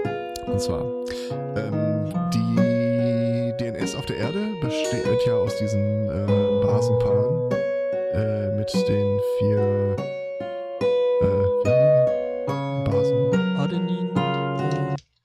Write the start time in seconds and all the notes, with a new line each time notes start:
Already playing: B3
0.05 C#3 F4
0.47 B3
1.30 C#3
1.72 D#3
2.14 F3
2.56 F#3 C#5
2.98 F#4
3.81 C#4 A#4
4.23 A#4
4.64 D#4
4.84 F#4
5.05 B2 B4
5.47 C#5
6.28 G#2 B4
6.69 A#2
7.10 B2
7.51 C#3 C#5
7.92 F#4
8.74 F#3 B4
9.57 F#4
9.97 C#3 C#5
10.40 F4
10.81 B4
11.22 G#3
11.65 B3 D#5
12.06 F4 C#5
12.47 C#3 C#5
12.91 B4
13.32 F#3 A#4
13.74 F#3
14.15 C#3 F4
14.59 F#4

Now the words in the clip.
Und zwar, ähm, die DNS auf der Erde besteht ja aus diesen äh, Basenpaaren mit den vier, äh, wie heißen die? Basen, Adenin, äh,